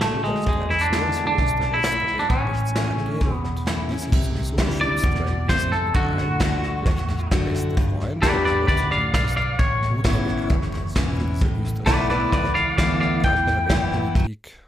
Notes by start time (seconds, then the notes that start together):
Already playing: A1 A2
0.01 D3 A3 D4 F#4, snare, hi-hat pedal
0.24 G#3, snare
0.36 snare
0.46 E2 G#3, kick, snare
0.70 E4, snare
0.81 D4
0.93 D3 G#3 B3 E4, snare, hi-hat pedal
1.16 snare
1.27 D4
1.38 B1 F#2, kick, snare
1.61 snare
1.74 E4
1.84 G#2 E4, snare, hi-hat pedal
2.07 snare
2.19 D4, snare
2.30 A1 A2 C#4, kick, snare
2.53 snare
2.75 E3 A3 C#4 E4, snare, hi-hat pedal
2.98 snare
3.21 E1 E2, kick, snare
3.33 B3
3.44 snare
3.66 E3 A3 C#4 E4, snare, hi-hat pedal
3.89 C#4 E4, snare
4.01 snare
4.12 C2 C3, kick, snare, crash
4.35 snare
4.58 D2 E3 G3 D4 E4, kick, snare, hi-hat pedal
4.81 D4 E4 D5, snare
5.03 E2 B2, kick, snare
5.15 snare
5.26 snare
5.49 F2 C3 C5, kick, snare, hi-hat pedal
5.72 A4, snare
5.94 F#2 D3 F#4, kick, snare
6.18 snare
6.40 D2 D3 A3 D4 F#4, kick, snare, hi-hat pedal
6.63 snare
6.86 E2 A2, kick, snare
6.98 snare
7.09 snare
7.31 F#2 D3 A3 D4 F#4, kick, snare, hi-hat pedal
7.54 snare
7.77 G2, kick, snare
8.00 snare
8.22 E2 G3 B3 D4 G4 B4 D5, kick, snare, hi-hat pedal
8.45 B4 D5, snare
8.67 D2 F#2 B4 D5, kick, snare
8.80 snare
8.91 D5 F5, snare
9.14 B1 G2 D5 F5, kick, snare, hi-hat pedal
9.36 D5 F5, snare
9.59 A1 A2 C#5, kick, snare
9.82 snare
10.04 G1 E3 B3 C#4 E4, kick, snare, hi-hat pedal
10.28 snare
10.50 F#1 E2, kick, snare
10.62 snare
10.74 snare
10.95 E1 E3 B3 C#4 E4, kick, snare, hi-hat pedal
11.19 snare
11.41 A1 A2 A3 B3 E4, kick, snare
11.65 snare
11.86 B1 E3 A3 B3 E4 B4 D5, kick, snare, hi-hat pedal
12.10 B3 E4 B4 D5, snare
12.32 C#2 E2 B4 D5, kick, snare
12.44 snare
12.54 D5 F5, snare
12.77 D2 E3 A3 B3 E4 D5 F5, kick, snare, hi-hat pedal
13.00 D5 F5, snare
13.23 E2 E3 B4 G5, kick, snare
13.36 snare
13.47 snare
13.69 F#2 E3 B3 E4, kick, snare, hi-hat pedal
13.92 snare
14.15 G2 F#3, kick, snare